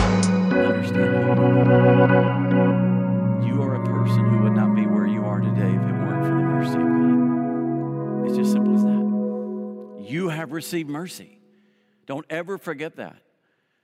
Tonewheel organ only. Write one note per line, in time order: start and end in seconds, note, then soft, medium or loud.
0.51 0.71 F#3 medium
0.51 0.71 B3 medium
0.51 0.71 C#4 medium
0.51 0.71 B4 loud
0.94 1.33 F#3 medium
0.94 1.34 B3 medium
0.94 1.34 C#4 medium
0.94 1.34 B4 medium
1.37 1.63 F#3 medium
1.37 1.63 B3 medium
1.37 1.63 C#4 medium
1.37 1.64 B4 medium
1.65 2.05 F#3 medium
1.65 2.05 B3 medium
1.65 2.06 C#4 medium
1.65 2.06 B4 loud
2.09 2.28 F#3 medium
2.09 2.28 B3 medium
2.09 2.28 C#4 medium
2.09 2.28 B4 medium
2.51 2.71 F#3 medium
2.51 2.71 B3 medium
2.51 2.71 C#4 medium
2.51 2.71 B4 medium